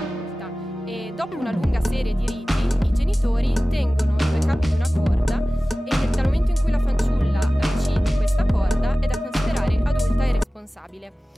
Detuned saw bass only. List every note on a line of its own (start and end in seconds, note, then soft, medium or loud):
1.64 2.26 D#1 loud
2.49 3.76 F1 loud
3.78 4.19 C#2 loud
4.21 5.05 D#2 loud
5.06 5.69 D#1 medium
5.92 7.19 F1 medium
7.21 7.62 C#2 medium
7.64 8.48 F#1 loud
8.49 9.12 D#1 loud
9.35 10.43 F1 loud